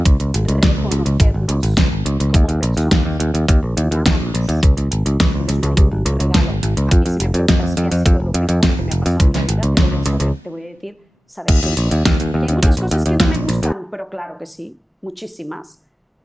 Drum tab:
CC |----------------|----------------|----------------|----------------|
HH |xxxxx-xxx-xxx-xx|xxxxx-xxx-xxx-xx|xxxxx-xxx-xxx-xx|xxxxx-xxx-xxx-xx|
SD |----o-------o---|----o-------o---|----o-------o---|----o-------o---|
BD |o---o---o---o---|o---o---o---o---|o---o---o---o---|o---o---o---o---|

CC |----------------|x---------------|
HH |xxxxx-xx--------|xxxxxx-xxxxxxxxx|
SD |-o--o-----------|----o-------o---|
BD |o---o-----------|o---o---o---o---|